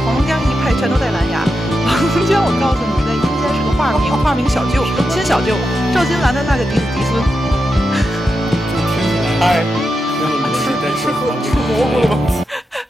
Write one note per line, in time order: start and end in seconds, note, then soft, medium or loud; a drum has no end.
0.00 0.18 C2 medium
0.00 0.16 C3 medium
0.00 0.18 G3 medium
0.00 0.19 C4 medium
0.00 0.92 D4 medium
0.00 2.69 E4 medium
0.00 0.17 C5 medium
0.00 0.94 C5 medium
0.18 0.44 C2 medium
0.18 0.67 C3 medium
0.18 0.45 G3 loud
0.18 0.42 C4 loud
0.18 0.71 D5 medium
0.18 kick loud
0.18 closed hi-hat medium
0.43 0.69 C2 medium
0.43 0.68 G3 medium
0.43 0.70 C4 medium
0.43 kick medium
0.43 closed hi-hat medium
0.68 0.94 G2 medium
0.68 0.93 C3 medium
0.68 0.93 G3 medium
0.68 0.94 C4 medium
0.68 0.77 E5 medium
0.68 kick medium
0.68 closed hi-hat medium
0.93 1.19 A1 medium
0.93 1.42 A2 medium
0.93 1.45 E3 medium
0.93 1.46 A3 medium
0.93 2.70 A4 medium
0.93 2.70 C#5 medium
0.93 1.67 F#5 medium
0.93 kick loud
0.93 closed hi-hat medium
1.21 1.45 A1 medium
1.21 kick medium
1.21 closed hi-hat medium
1.44 1.70 A1 medium
1.44 1.93 A2 medium
1.44 1.71 E3 medium
1.44 1.69 A3 medium
1.44 snare loud
1.44 closed hi-hat medium
1.69 1.95 A1 medium
1.69 1.94 E3 medium
1.69 1.96 A3 medium
1.69 1.97 D5 medium
1.69 snare soft
1.69 closed hi-hat medium
1.94 2.45 A1 medium
1.94 2.44 A2 medium
1.94 2.22 E3 loud
1.94 2.20 A3 medium
1.94 2.48 E5 medium
1.94 closed hi-hat medium
2.20 2.45 E3 medium
2.20 2.48 A3 medium
2.20 closed hi-hat medium
2.45 2.71 E2 medium
2.45 2.69 A2 medium
2.45 2.70 E3 medium
2.45 2.72 A3 medium
2.45 closed hi-hat medium
2.50 2.74 D5 medium
2.71 2.96 D2 medium
2.71 3.20 D3 medium
2.71 3.22 A3 medium
2.71 3.23 D4 medium
2.71 4.46 E4 medium
2.71 4.46 F#4 medium
2.71 7.97 D5 medium
2.71 kick loud
2.71 closed hi-hat medium
2.76 3.00 C5 medium
2.97 3.22 D2 medium
2.97 3.24 E5 medium
2.97 kick medium
2.97 closed hi-hat medium
3.21 3.47 D2 medium
3.21 3.70 D3 medium
3.21 3.48 A3 medium
3.21 3.46 D4 medium
3.21 4.20 C5 medium
3.21 snare loud
3.21 closed hi-hat medium
3.47 3.72 D2 medium
3.47 3.72 A3 medium
3.47 3.73 D4 medium
3.47 closed hi-hat medium
3.72 3.97 D2 medium
3.72 4.21 D3 medium
3.72 3.97 A3 medium
3.72 3.96 D4 medium
3.72 kick medium
3.72 closed hi-hat medium
3.96 4.22 D2 medium
3.96 4.22 A3 soft
3.96 4.24 D4 medium
3.96 kick medium
3.96 closed hi-hat medium
4.22 4.47 A1 medium
4.22 4.46 D3 medium
4.22 4.47 A3 medium
4.22 4.49 D4 medium
4.22 kick medium
4.22 snare soft
4.22 closed hi-hat medium
4.46 4.73 B1 medium
4.46 4.95 B2 medium
4.46 4.96 F#3 medium
4.46 4.98 B3 medium
4.46 6.23 A4 medium
4.46 6.23 B4 medium
4.46 4.99 D5 medium
4.46 kick loud
4.46 closed hi-hat medium
4.74 4.98 B1 medium
4.74 kick medium
4.74 closed hi-hat medium
4.96 5.23 B1 medium
4.96 5.46 B2 medium
4.96 5.23 F#3 medium
4.96 5.21 B3 medium
4.96 5.50 F#5 medium
4.96 snare loud
4.96 closed hi-hat medium
5.22 5.48 B1 medium
5.22 5.47 F#3 medium
5.22 5.49 B3 medium
5.22 closed hi-hat medium
5.45 5.98 B1 medium
5.45 5.97 B2 medium
5.45 5.74 F#3 medium
5.45 5.96 A5 medium
5.45 closed hi-hat medium
5.50 5.72 B3 medium
5.73 5.98 F#3 medium
5.73 5.99 B3 medium
5.73 closed hi-hat medium
5.96 6.24 D2 medium
5.96 6.23 B2 medium
5.96 6.23 F#3 medium
5.96 6.24 B3 medium
5.96 6.20 B5 loud
5.96 closed hi-hat medium
6.01 snare soft
6.21 6.49 C2 medium
6.21 6.73 C3 medium
6.21 6.75 G3 medium
6.21 6.75 A5 medium
6.25 6.76 C4 medium
6.25 11.50 E4 medium
6.25 8.01 C5 medium
6.25 kick loud
6.25 closed hi-hat medium
6.50 6.74 C2 medium
6.50 kick medium
6.50 closed hi-hat medium
6.70 6.99 G5 medium
6.75 6.99 C2 medium
6.75 7.24 C3 medium
6.75 7.01 G3 medium
6.75 6.98 C4 medium
6.75 snare loud
6.75 closed hi-hat medium
6.96 7.25 C2 medium
6.96 7.26 C4 medium
6.96 7.22 C5 medium
7.01 7.25 G3 medium
7.01 closed hi-hat medium
7.22 7.50 C2 medium
7.22 7.75 C3 medium
7.22 7.76 D5 medium
7.22 kick loud
7.26 7.51 G3 medium
7.26 7.49 C4 loud
7.26 snare soft
7.26 closed hi-hat medium
7.51 7.75 C2 medium
7.51 7.77 G3 soft
7.51 7.77 C4 medium
7.51 kick medium
7.51 closed hi-hat medium
7.72 7.98 E5 medium
7.76 8.01 G2 medium
7.76 8.00 C3 medium
7.76 8.01 G3 medium
7.76 8.01 C4 medium
7.76 kick medium
7.76 snare soft
7.76 closed hi-hat medium
7.99 8.26 A1 medium
7.99 8.50 A2 medium
7.99 8.52 E3 medium
7.99 9.76 A4 medium
7.99 9.76 C#5 medium
7.99 8.78 F#5 medium
7.99 kick medium
7.99 closed hi-hat medium
8.04 8.53 A3 loud
8.27 8.50 A1 medium
8.27 kick medium
8.27 closed hi-hat medium
8.51 8.76 A1 medium
8.51 9.00 A2 medium
8.51 8.77 E3 medium
8.51 8.75 A3 medium
8.51 snare loud
8.51 closed hi-hat medium
8.75 9.01 A1 medium
8.75 9.01 E3 medium
8.75 9.03 A3 medium
8.75 8.86 E5 medium
8.75 closed hi-hat medium
8.86 8.99 D5 medium
8.99 9.50 A1 medium
8.99 9.50 A2 medium
8.99 9.28 E3 loud
8.99 9.48 E5 medium
9.03 9.26 A3 medium
9.03 closed hi-hat medium
9.26 9.52 E3 medium
9.26 9.54 A3 medium
9.26 closed hi-hat medium
9.49 9.76 A2 medium
9.49 9.77 A2 medium
9.49 9.76 E3 medium
9.49 9.57 E5 medium
9.49 closed hi-hat medium
9.54 9.78 A3 medium
9.75 10.27 D3 medium
9.75 10.28 A3 medium
9.75 11.23 D5 medium
9.79 10.29 D4 medium
9.79 11.53 F#4 medium
9.79 11.53 D5 medium
10.28 10.76 D3 medium
10.28 10.54 A3 medium
10.28 10.51 D4 medium
10.52 10.77 A3 medium
10.52 10.79 D4 medium
10.77 11.26 D3 medium
10.77 11.03 A3 medium
10.77 11.00 D4 medium
11.02 11.27 A3 medium
11.02 11.28 D4 medium
11.27 11.51 D3 medium
11.27 11.52 A3 medium
11.27 11.52 D4 medium
11.53 12.00 D2 medium
11.53 12.01 D3 medium
11.53 12.44 F#3 medium
11.53 12.02 A3 loud
11.53 12.44 A3 medium
11.53 12.03 D4 medium
11.53 12.44 D4 medium
11.53 kick medium
11.53 crash loud
11.78 12.05 B4 medium
11.78 snare soft
11.78 closed hi-hat medium
12.02 12.27 D2 medium
12.02 12.23 D3 medium
12.02 12.23 A3 medium
12.02 12.23 C5 medium
12.02 snare loud
12.02 closed hi-hat medium
12.24 12.44 F3 medium
12.24 12.44 D5 medium
12.24 12.30 E5 medium
12.24 closed hi-hat medium
12.28 12.44 F2 medium
12.28 12.44 C4 medium
12.28 12.44 F4 loud
12.28 kick loud